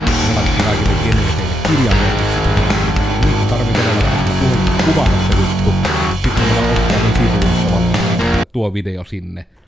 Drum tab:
CC |x-x-x-x-x-x-x-x-|x-x-x-x-x-x-x-x-|x-x-x-x-x-x-x-x-|x-x-x-x-x-x-x-x-|
SD |----o-------o---|----o-------o---|----o-------o---|----o-------o---|
BD |o--o--o-o-----o-|---o--o-o-----o-|---o--o-o------o|o--o--o-o------o|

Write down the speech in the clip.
ja se laitettiin kaikille geneeseille kirjanmerkiksi puhelimeen, niin niiden tarvii todella vain sillä puhelimella kuvata se juttu, sitten ne vaan ottaa sen sivuun ja valihteen, että tuo video sinne,